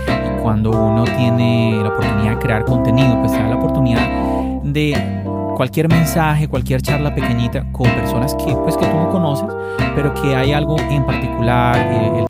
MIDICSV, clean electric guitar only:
0, 0, Header, 1, 2, 480
1, 0, Start_track
1, 0, Tempo, 647948
1, 60, Time_signature, 12, 3, 24, 8
1, 9090, End_track
2, 0, Start_track
2, 0, Title_t, "Clean electric guitar"
2, 0, Program_c, 0, 27
2, 53, Note_on_c, 0, 48, 67
2, 60, Note_on_c, 0, 55, 73
2, 65, Note_on_c, 0, 58, 74
2, 72, Note_on_c, 0, 64, 90
2, 200, Note_off_c, 0, 48, 0
2, 204, Note_off_c, 0, 55, 0
2, 207, Note_off_c, 0, 58, 0
2, 210, Note_off_c, 0, 64, 0
2, 771, Note_on_c, 0, 64, 44
2, 782, Note_on_c, 0, 58, 43
2, 793, Note_on_c, 0, 55, 38
2, 920, Note_off_c, 0, 64, 0
2, 925, Note_off_c, 0, 58, 0
2, 930, Note_off_c, 0, 55, 0
2, 1490, Note_on_c, 0, 48, 66
2, 1499, Note_on_c, 0, 55, 63
2, 1502, Note_on_c, 0, 58, 61
2, 1509, Note_on_c, 0, 64, 65
2, 1639, Note_off_c, 0, 48, 0
2, 1644, Note_off_c, 0, 55, 0
2, 1645, Note_off_c, 0, 58, 0
2, 1648, Note_off_c, 0, 64, 0
2, 2202, Note_on_c, 0, 64, 45
2, 2219, Note_on_c, 0, 58, 40
2, 2230, Note_on_c, 0, 55, 36
2, 2355, Note_off_c, 0, 64, 0
2, 2364, Note_off_c, 0, 58, 0
2, 2369, Note_off_c, 0, 55, 0
2, 2458, Note_on_c, 0, 48, 49
2, 2469, Note_on_c, 0, 55, 54
2, 2476, Note_on_c, 0, 58, 53
2, 2477, Note_on_c, 0, 64, 53
2, 2603, Note_off_c, 0, 48, 0
2, 2609, Note_off_c, 0, 55, 0
2, 2612, Note_off_c, 0, 58, 0
2, 2613, Note_off_c, 0, 64, 0
2, 2931, Note_on_c, 0, 48, 77
2, 2940, Note_on_c, 0, 55, 78
2, 2944, Note_on_c, 0, 58, 82
2, 2947, Note_on_c, 0, 64, 84
2, 3079, Note_off_c, 0, 48, 0
2, 3084, Note_off_c, 0, 55, 0
2, 3086, Note_off_c, 0, 58, 0
2, 3087, Note_off_c, 0, 64, 0
2, 3645, Note_on_c, 0, 64, 51
2, 3658, Note_on_c, 0, 58, 50
2, 3670, Note_on_c, 0, 55, 42
2, 3797, Note_off_c, 0, 64, 0
2, 3803, Note_off_c, 0, 58, 0
2, 3809, Note_off_c, 0, 55, 0
2, 4373, Note_on_c, 0, 48, 75
2, 4376, Note_on_c, 0, 55, 77
2, 4384, Note_on_c, 0, 58, 72
2, 4387, Note_on_c, 0, 64, 91
2, 4521, Note_off_c, 0, 48, 0
2, 4522, Note_off_c, 0, 55, 0
2, 4526, Note_off_c, 0, 58, 0
2, 4528, Note_off_c, 0, 64, 0
2, 5091, Note_on_c, 0, 64, 55
2, 5104, Note_on_c, 0, 58, 46
2, 5116, Note_on_c, 0, 55, 42
2, 5240, Note_off_c, 0, 64, 0
2, 5246, Note_off_c, 0, 58, 0
2, 5252, Note_off_c, 0, 55, 0
2, 5329, Note_on_c, 0, 48, 53
2, 5341, Note_on_c, 0, 55, 60
2, 5349, Note_on_c, 0, 58, 55
2, 5354, Note_on_c, 0, 64, 62
2, 5479, Note_off_c, 0, 48, 0
2, 5484, Note_off_c, 0, 55, 0
2, 5489, Note_off_c, 0, 58, 0
2, 5491, Note_off_c, 0, 64, 0
2, 5808, Note_on_c, 0, 48, 77
2, 5814, Note_on_c, 0, 55, 76
2, 5816, Note_on_c, 0, 58, 91
2, 5826, Note_on_c, 0, 64, 79
2, 5958, Note_off_c, 0, 48, 0
2, 5961, Note_off_c, 0, 55, 0
2, 5962, Note_off_c, 0, 58, 0
2, 5967, Note_off_c, 0, 64, 0
2, 6527, Note_on_c, 0, 64, 48
2, 6536, Note_on_c, 0, 58, 44
2, 6545, Note_on_c, 0, 55, 37
2, 6677, Note_off_c, 0, 64, 0
2, 6682, Note_off_c, 0, 58, 0
2, 6687, Note_off_c, 0, 55, 0
2, 7248, Note_on_c, 0, 48, 58
2, 7253, Note_on_c, 0, 55, 69
2, 7261, Note_on_c, 0, 58, 68
2, 7265, Note_on_c, 0, 64, 67
2, 7398, Note_off_c, 0, 48, 0
2, 7401, Note_off_c, 0, 55, 0
2, 7405, Note_off_c, 0, 58, 0
2, 7407, Note_off_c, 0, 64, 0
2, 7974, Note_on_c, 0, 64, 42
2, 7986, Note_on_c, 0, 58, 41
2, 7997, Note_on_c, 0, 55, 35
2, 8121, Note_off_c, 0, 64, 0
2, 8127, Note_off_c, 0, 58, 0
2, 8132, Note_off_c, 0, 55, 0
2, 8212, Note_on_c, 0, 48, 50
2, 8220, Note_on_c, 0, 55, 46
2, 8231, Note_on_c, 0, 58, 58
2, 8237, Note_on_c, 0, 64, 57
2, 8360, Note_off_c, 0, 48, 0
2, 8364, Note_off_c, 0, 55, 0
2, 8369, Note_off_c, 0, 58, 0
2, 8372, Note_off_c, 0, 64, 0
2, 8695, Note_on_c, 0, 43, 68
2, 8700, Note_on_c, 0, 53, 72
2, 8706, Note_on_c, 0, 59, 79
2, 8712, Note_on_c, 0, 62, 79
2, 8841, Note_off_c, 0, 43, 0
2, 8844, Note_off_c, 0, 53, 0
2, 8847, Note_off_c, 0, 59, 0
2, 8850, Note_off_c, 0, 62, 0
2, 9090, End_track
0, 0, End_of_file